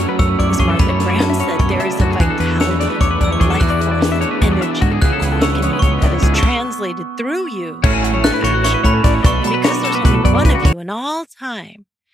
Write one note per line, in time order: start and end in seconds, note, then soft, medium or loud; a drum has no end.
0.00 0.78 F#2 medium
0.00 0.19 F#3 medium
0.00 1.39 F#3 medium
0.00 0.20 A3 medium
0.00 0.19 C#4 medium
0.00 0.57 C#4 soft
0.00 0.38 E4 soft
0.00 0.21 F#4 medium
0.00 0.80 A4 medium
0.00 0.20 C#6 medium
0.09 0.19 B4 medium
0.19 0.35 F#2 medium
0.19 0.59 F#3 medium
0.19 0.60 A3 medium
0.19 0.59 C#4 medium
0.19 0.61 F#4 medium
0.19 0.29 C#5 medium
0.19 0.28 E6 medium
0.19 kick medium
0.19 closed hi-hat medium
0.29 0.38 B4 medium
0.39 0.55 F#2 medium
0.39 0.80 E4 medium
0.39 0.49 D5 medium
0.39 0.60 D6 medium
0.39 kick soft
0.39 closed hi-hat soft
0.49 0.59 C#5 medium
0.57 0.75 F#2 medium
0.57 0.79 C#3 medium
0.57 0.77 F#3 medium
0.57 0.78 A3 medium
0.57 0.77 C#4 medium
0.57 0.78 C#4 medium
0.57 0.69 G#4 medium
0.57 0.69 C#6 medium
0.57 kick medium
0.57 closed hi-hat medium
0.61 0.80 F#4 medium
0.69 0.79 A4 medium
0.78 1.58 F#2 medium
0.78 1.41 F#2 medium
0.78 1.18 F#3 medium
0.78 1.01 A3 medium
0.78 0.99 C#4 medium
0.78 1.39 C#4 medium
0.78 2.21 E4 soft
0.78 0.98 F#4 medium
0.78 2.21 A4 medium
0.78 0.89 B4 medium
0.78 1.21 B5 medium
0.78 kick loud
0.78 closed hi-hat medium
0.90 0.99 C#5 medium
0.99 1.19 A3 soft
0.99 1.20 C#4 medium
0.99 1.21 F#4 medium
0.99 1.10 A4 medium
0.99 snare soft
0.99 closed hi-hat medium
1.10 1.20 C#5 medium
1.19 1.58 F#3 medium
1.19 1.40 A3 medium
1.19 1.38 C#4 medium
1.19 1.38 F#4 medium
1.19 1.29 A4 medium
1.19 1.61 A5 medium
1.19 snare medium
1.19 closed hi-hat medium
1.30 1.40 E5 medium
1.38 2.79 F#3 medium
1.38 1.59 A3 medium
1.38 1.59 C#4 medium
1.38 2.18 C#4 medium
1.38 1.61 F#4 medium
1.38 1.50 C#5 medium
1.38 closed hi-hat medium
1.51 1.61 B4 soft
1.58 1.75 F#2 medium
1.58 1.79 B2 medium
1.58 1.98 F#3 medium
1.58 1.99 A3 medium
1.58 1.99 C#4 medium
1.58 2.01 F#4 medium
1.58 1.70 C#5 medium
1.58 2.02 C#6 medium
1.58 kick loud
1.58 closed hi-hat medium
1.70 1.80 D5 medium
1.79 1.99 C#3 medium
1.79 1.91 E5 medium
1.79 closed hi-hat medium
1.91 2.01 D5 medium
1.98 2.15 F#2 medium
1.98 2.19 D3 medium
1.98 2.19 F#3 medium
1.98 2.20 A3 medium
1.98 2.19 C#4 medium
1.98 2.21 F#4 medium
1.98 2.11 F#4 medium
1.98 kick medium
1.98 closed hi-hat medium
2.11 2.19 G#4 medium
2.19 2.28 E2 medium
2.19 2.58 E3 medium
2.19 3.39 E3 medium
2.19 2.41 B3 medium
2.19 2.80 D4 medium
2.19 2.40 D4 medium
2.19 3.20 E4 soft
2.19 3.61 F#4 medium
2.19 2.30 G#4 medium
2.19 2.37 G#4 medium
2.19 2.62 F#6 medium
2.19 kick loud
2.19 closed hi-hat medium
2.30 2.40 A4 medium
2.39 2.86 E2 medium
2.39 2.59 B3 soft
2.39 2.59 D4 medium
2.39 2.59 G#4 medium
2.39 2.50 B4 medium
2.39 closed hi-hat medium
2.50 2.60 A4 medium
2.58 2.98 E3 medium
2.58 2.81 B3 medium
2.58 2.79 D4 medium
2.58 2.77 G#4 medium
2.58 2.71 C#5 medium
2.58 3.02 E6 medium
2.58 snare medium
2.58 closed hi-hat medium
2.71 2.80 B4 medium
2.79 3.58 A3 medium
2.79 2.99 B3 medium
2.79 2.99 D4 medium
2.79 3.39 D4 medium
2.79 3.00 G#4 medium
2.79 2.90 D5 medium
2.79 snare soft
2.79 closed hi-hat medium
2.90 3.00 B4 medium
2.98 3.16 E2 medium
2.98 3.38 E3 medium
2.98 3.39 B3 medium
2.98 3.39 D4 medium
2.98 3.40 G#4 medium
2.98 3.10 C#5 medium
2.98 3.25 D6 medium
2.98 kick medium
2.98 closed hi-hat medium
3.11 3.21 B4 medium
3.21 3.36 E2 medium
3.21 3.61 E4 soft
3.21 3.31 D5 medium
3.21 3.34 E6 medium
3.21 kick medium
3.21 closed hi-hat medium
3.31 3.41 C#5 medium
3.31 3.42 D6 medium
3.39 3.56 E2 medium
3.39 3.59 E3 medium
3.39 3.59 B3 medium
3.39 3.60 D4 medium
3.39 3.58 D4 soft
3.39 3.51 G#4 medium
3.39 3.61 G#4 medium
3.39 3.51 C#6 medium
3.39 kick medium
3.39 closed hi-hat medium
3.50 3.60 A4 medium
3.50 3.60 D6 medium
3.59 4.23 E2 medium
3.59 4.00 E3 medium
3.59 4.61 E3 medium
3.59 3.82 B3 medium
3.59 4.21 D4 medium
3.59 3.80 D4 medium
3.59 5.04 E4 medium
3.59 5.02 F#4 medium
3.59 3.78 G#4 medium
3.59 3.70 B4 medium
3.59 4.03 F#6 medium
3.59 kick loud
3.59 closed hi-hat medium
3.70 3.81 D5 medium
3.79 4.01 B3 medium
3.79 4.01 D4 soft
3.79 4.02 G#4 medium
3.79 3.91 B4 medium
3.79 closed hi-hat medium
3.91 4.02 D5 medium
4.00 4.40 E3 medium
4.00 4.22 B3 medium
4.00 4.21 D4 medium
4.00 4.19 G#4 medium
4.00 4.11 B4 medium
4.00 snare medium
4.00 closed hi-hat medium
4.12 4.20 E5 medium
4.20 4.40 A3 medium
4.20 4.41 B3 medium
4.20 5.00 D4 medium
4.20 4.41 D4 medium
4.20 4.42 G#4 medium
4.20 4.31 C#5 medium
4.20 closed hi-hat medium
4.31 4.42 B4 medium
4.40 4.57 E2 medium
4.40 4.81 E3 medium
4.40 4.61 F#3 medium
4.40 4.82 B3 medium
4.40 4.82 D4 medium
4.40 4.83 G#4 loud
4.40 4.52 C#5 medium
4.40 kick medium
4.40 closed hi-hat medium
4.52 4.61 D5 medium
4.61 4.81 E3 medium
4.61 4.71 E5 medium
4.61 closed hi-hat medium
4.71 4.82 D5 medium
4.81 4.97 G#2 medium
4.81 5.02 D3 medium
4.81 5.00 E3 medium
4.81 5.01 B3 medium
4.81 5.02 D4 medium
4.81 4.91 F#4 medium
4.81 5.02 G#4 medium
4.81 kick medium
4.81 closed hi-hat medium
4.91 5.00 G#4 medium
5.00 5.10 C#2 medium
5.00 5.41 C#3 medium
5.00 6.23 C#3 medium
5.00 5.41 E3 medium
5.00 5.22 G#3 medium
5.00 5.20 C#4 medium
5.00 5.12 G#4 medium
5.00 5.19 G#4 medium
5.00 5.43 F#6 loud
5.00 kick loud
5.00 closed hi-hat medium
5.04 5.63 B3 medium
5.04 6.02 E4 medium
5.04 6.42 G#4 medium
5.13 5.23 A4 medium
5.20 5.68 C#2 medium
5.20 5.42 G#3 medium
5.20 5.43 C#4 medium
5.20 5.43 G#4 medium
5.20 5.32 B4 medium
5.20 closed hi-hat medium
5.32 5.42 A4 medium
5.42 5.80 E3 medium
5.42 5.63 G#3 medium
5.42 5.62 C#4 medium
5.42 5.60 G#4 medium
5.42 5.52 C#5 medium
5.42 5.83 E6 medium
5.42 snare medium
5.42 closed hi-hat medium
5.53 5.63 B4 medium
5.61 6.41 G#3 medium
5.61 5.81 G#3 medium
5.61 6.22 B3 medium
5.61 5.82 C#4 medium
5.61 5.82 G#4 medium
5.61 5.73 C#5 medium
5.61 closed hi-hat medium
5.73 5.83 B4 medium
5.79 5.98 C#2 medium
5.79 6.41 C#3 medium
5.79 6.21 E3 medium
5.79 6.22 G#3 medium
5.79 6.23 C#4 medium
5.79 6.23 G#4 medium
5.79 5.94 C#5 medium
5.79 6.37 C#6 medium
5.79 kick loud
5.79 closed hi-hat medium
5.94 6.03 B4 medium
6.02 6.18 C#2 medium
6.02 6.41 E4 medium
6.02 6.13 D5 medium
6.02 kick medium
6.02 snare soft
6.02 closed hi-hat medium
6.13 6.23 C#5 medium
6.22 6.38 C#2 medium
6.22 6.40 G#2 medium
6.22 6.41 E3 medium
6.22 6.42 G#3 medium
6.22 7.84 B3 soft
6.22 6.42 C#4 medium
6.22 6.34 G#4 medium
6.22 6.43 G#4 medium
6.22 kick medium
6.22 closed hi-hat medium
6.34 6.43 A4 medium
6.39 7.37 C#6 medium
6.39 crash medium
6.43 kick medium
7.84 8.30 A1 medium
7.84 9.22 A2 medium
7.84 8.03 A3 medium
7.84 8.22 C#4 medium
7.84 8.23 E4 medium
7.84 8.44 F#4 medium
7.84 7.94 C#5 medium
7.84 kick loud
7.84 crash loud
7.94 8.04 G#5 medium
8.03 9.04 A3 medium
8.03 8.13 F#5 medium
8.03 closed hi-hat medium
8.14 8.24 C#5 medium
8.24 8.32 C#4 medium
8.24 8.33 A4 medium
8.24 8.44 F#6 loud
8.24 snare loud
8.24 closed hi-hat medium
8.32 8.63 E4 medium
8.32 8.44 B4 medium
8.43 8.74 A1 medium
8.43 9.24 F#4 medium
8.43 8.54 C#5 medium
8.43 8.63 C#6 medium
8.43 closed hi-hat medium
8.54 8.64 F#4 medium
8.64 9.22 E4 medium
8.64 8.74 C#5 medium
8.64 8.85 C#6 medium
8.64 snare soft
8.64 closed hi-hat loud
8.74 8.83 B4 medium
8.83 8.99 A2 medium
8.83 9.22 C#4 medium
8.83 8.94 C#5 medium
8.83 9.26 B5 medium
8.83 kick medium
8.83 closed hi-hat medium
8.94 9.04 A4 medium
9.04 9.19 A1 medium
9.04 9.27 A3 medium
9.04 9.15 D5 medium
9.04 kick medium
9.04 snare soft
9.04 closed hi-hat medium
9.15 9.23 C#5 medium
9.23 9.40 B1 loud
9.23 10.03 B2 medium
9.23 9.83 A4 medium
9.23 9.33 D5 medium
9.23 9.46 C#6 loud
9.23 kick loud
9.23 closed hi-hat loud
9.33 9.44 B4 medium
9.44 10.73 F#3 medium
9.44 9.54 A4 medium
9.44 9.66 B5 medium
9.44 closed hi-hat medium
9.54 9.64 B4 medium
9.64 9.84 F#4 medium
9.64 9.74 C#5 medium
9.64 10.21 D6 medium
9.64 snare loud
9.64 closed hi-hat medium
9.74 9.84 D5 medium
9.84 9.94 F#4 medium
9.84 9.94 A4 medium
9.84 closed hi-hat medium
9.94 10.63 A4 medium
9.94 10.04 B4 medium
10.03 10.23 A2 medium
10.03 10.20 B2 medium
10.03 10.15 B4 medium
10.03 kick loud
10.03 closed hi-hat loud
10.15 10.24 A4 medium
10.23 10.40 F#2 medium
10.23 10.44 B2 medium
10.23 10.34 D5 medium
10.23 kick medium
10.23 closed hi-hat medium
10.35 10.45 D5 medium
10.43 10.52 C#2 medium
10.43 10.62 C#3 medium
10.43 10.55 B4 medium
10.43 kick medium
10.43 closed hi-hat medium
10.55 10.65 F#4 medium
10.63 10.73 D2 loud
10.63 10.73 D3 medium
10.63 10.73 F#4 medium
10.63 10.73 C#5 medium
10.63 kick loud
10.63 closed hi-hat loud